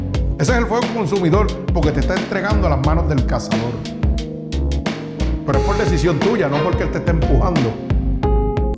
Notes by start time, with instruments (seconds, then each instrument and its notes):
Already playing: analog synth bass F#1, tine electric piano C#4
0.13 tine electric piano C#3, kick, closed hi-hat
0.48 tine electric piano F3, kick, closed hi-hat
0.81 tine electric piano C#3, snare, closed hi-hat
1.16 tine electric piano F#3, closed hi-hat
1.34 analog synth bass G#1, kick
1.49 tine electric piano C#3, closed hi-hat
1.68 kick
1.83 analog synth bass A#1, tine electric piano A#3, kick, snare, closed hi-hat
2.02 closed hi-hat
2.16 tine electric piano C#3, snare, closed hi-hat
2.50 analog synth bass D#2, tine electric piano D#4, kick, closed hi-hat
2.83 analog synth bass D#2, tine electric piano D#3, kick, closed hi-hat
3.18 tine electric piano G#3, kick, closed hi-hat
3.51 tine electric piano D#3, snare, closed hi-hat
3.85 tine electric piano A#3, closed hi-hat
4.03 analog synth bass C#2, kick
4.18 tine electric piano D#3, closed hi-hat
4.52 analog synth bass C#2, tine electric piano C#4, closed hi-hat
4.72 closed hi-hat
4.85 tine electric piano D#3, snare, closed hi-hat
5.19 analog synth bass A#1, tine electric piano D#4, snare, closed hi-hat
5.54 analog synth bass G#1, tine electric piano C3, nylon-string guitar G#4, kick, crash
5.86 tine electric piano F3, kick
6.05 nylon-string guitar A#4
6.20 tine electric piano C3, string section D#4 F4 A#4, snare
6.54 tine electric piano G#3, string section D#4 F4 A#4
6.73 analog synth bass A#1, kick
6.89 tine electric piano C3
7.08 kick
7.22 analog synth bass G#1, tine electric piano A#3, nylon-string guitar F4, kick, snare
7.56 tine electric piano C3, snare
7.90 analog synth bass G1, tine electric piano C4, kick
8.23 analog synth bass G#1, tine electric piano C3, nylon-string guitar G#4, kick
8.57 tine electric piano F3, kick